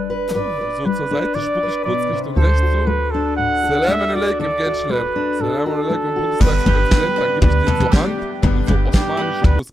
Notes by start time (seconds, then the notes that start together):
Already playing: G1 G3 D4
0.10 B4
0.34 G2 B4 D5
0.61 B4
0.85 G3 B4
1.11 D4
1.35 D3 D5
1.63 B4
1.85 B2 D5
2.13 C3
2.36 D2 D3 A4 C5
2.63 F#4
2.87 A3 B4
3.11 D4 A4
3.37 A2 F#5
3.64 A4
3.88 A3 E5
4.14 F#4 D5
4.39 D3 A4 D5
4.65 F#4
4.89 A3 B4
5.16 D4
5.39 A2 A4
5.66 F#4 A4
5.90 A3
6.16 F#4
6.39 G1 G2 D3 G3 B3 D4 G4 B4 D5, kick, floor tom, crash
6.64 G1 G3 B3 D4 G4 D5, floor tom
6.90 G2 D3 G3 B3 D4 G4 D5, kick, snare, tambourine
7.16 G3 B3 D4 G4 B4 D5
7.41 D2 G3 B3 D4 G4 B4 D5, kick, floor tom
7.67 G3 B3 D4 G4 A4 D5, floor tom
7.80 floor tom
7.92 G2 D3 G3 B3 D4 G4 D5, kick, snare, tambourine
8.17 G3 B3 D4 G4 E5
8.42 G1 G2 D3 G3 B3 D4 G4 B4, kick, floor tom
8.67 G1 G3 B3 D4 G4 D5, floor tom
8.92 G2 D3 G3 B3 D4 G4 D5, kick, snare, tambourine
9.17 G3 B3 D4 G4 B4 D5
9.42 D2 G3 B3 D4 G4 B4 D5, kick, floor tom